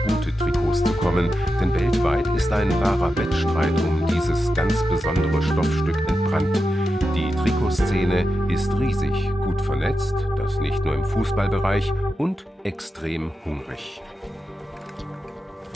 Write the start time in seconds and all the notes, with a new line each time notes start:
0.08 A1 D#4, snare, hi-hat pedal, ride
0.40 F4, ride
0.54 G1, kick, ride
0.85 A4, snare, ride
1.01 G#1 F3 A#3 D4, hi-hat pedal
1.31 G4, ride
1.46 A#1 G4, kick, ride
1.77 F4, ride
1.93 snare, hi-hat pedal, ride
2.25 A1 F4, ride
2.38 B1 A4, kick, ride
2.54 snare
2.69 F3 A3 D4 F4, snare, ride
2.85 snare, hi-hat pedal, ride
3.17 B1 E3 C4 D4 G4, ride
3.31 E2, kick, ride
3.47 snare
3.61 E3 C4 D4 G#4, snare, ride
3.77 E4, snare, hi-hat pedal, ride
4.01 E4
4.09 F4, snare, ride
4.24 A1
4.55 A4, ride
4.69 snare, hi-hat pedal, ride
5.01 A1 A#4, ride
5.16 D#2 D#3 C#4 F4 G4, kick, ride
5.31 snare
5.47 G4, snare, ride
5.63 snare, hi-hat pedal, ride
5.86 G#4
5.94 A4, ride
6.09 G2, kick, ride
6.40 ride
6.54 G4, snare, hi-hat pedal, ride
6.86 F#4, ride
7.01 D2 D3 F#3 C4 D#4, kick, ride
7.32 ride
7.47 snare, hi-hat pedal, ride
7.78 G1 G3 A#3 F4 G4 A4, kick, crash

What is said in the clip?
gute Trikots zu kommen, denn weltweit ist ein wahrer Wettstreit um dieses ganz besondere Stoffstück entbrannt. Die Trikotszene ist riesig, gut vernetzt, das nicht nur im Fußballbereich, und extrem hungrig.